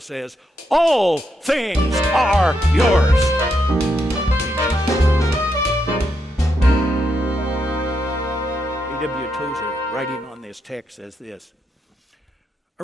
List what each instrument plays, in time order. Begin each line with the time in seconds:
0.58 closed hi-hat
0.87 closed hi-hat
1.17 closed hi-hat
1.46 closed hi-hat
1.74 upright bass C2, grand piano F3 A#3 D#4 G4, saxophone section D5, kick, ride
1.91 trumpet section D#4 A#4 C5 D5, saxophone section C5
2.03 upright bass D2, kick, hi-hat pedal, ride
2.22 saxophone section A#4
2.33 upright bass E2, saxophone section G4, kick, ride
2.53 saxophone section A4
2.62 upright bass D#2, kick, hi-hat pedal, ride
2.80 grand piano G3 C4 F4 A#4, trumpet section F4 G#4 C5 D5, saxophone section A#4, snare, ride
2.93 upright bass D2
3.10 saxophone section C5, kick
3.21 upright bass C2, kick, hi-hat pedal, ride
3.39 trumpet section F4 A#4 B4 D#5, ride
3.43 saxophone section D#5
3.51 upright bass C#2, kick, ride
3.69 grand piano F3 A#3 D#4 G4
3.80 upright bass B1, kick, hi-hat pedal, ride
3.98 ride
4.10 upright bass C2, kick, snare, ride
4.16 saxophone section D5
4.28 saxophone section C5, kick
4.39 upright bass D2, kick, hi-hat pedal, ride
4.57 trumpet section D#4 A#4 C5 D5, ride
4.61 saxophone section A#4
4.70 upright bass D#2, saxophone section G4, kick, ride
4.87 grand piano C4 F4 G4 G#4, saxophone section C5, snare, ride
4.99 upright bass D2, hi-hat pedal
5.20 saxophone section A#4, snare
5.32 upright bass C2, saxophone section D#5, kick, ride
5.51 saxophone section D5, ride
5.65 upright bass A#1, kick, hi-hat pedal, ride
5.86 grand piano G3 C4 F4 G#4, trumpet section D#4 A#4 C5 D5
6.00 upright bass D2, kick, ride
6.38 upright bass D#2, snare, hi-hat pedal
6.57 grand piano C3 G3
6.61 upright bass C2, saxophone section A#3 D#4 G4 C5, grand piano A#3, trumpet section A#4 C5, kick, crash
6.66 grand piano C4 D#4
7.21 grand piano G4
7.29 grand piano C5
7.46 grand piano G5
7.56 grand piano C6
7.67 grand piano D#6
7.79 grand piano G6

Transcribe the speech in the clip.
says, All things are yours in Jesus Christ. A.W. Tozer, writing on this text, says this A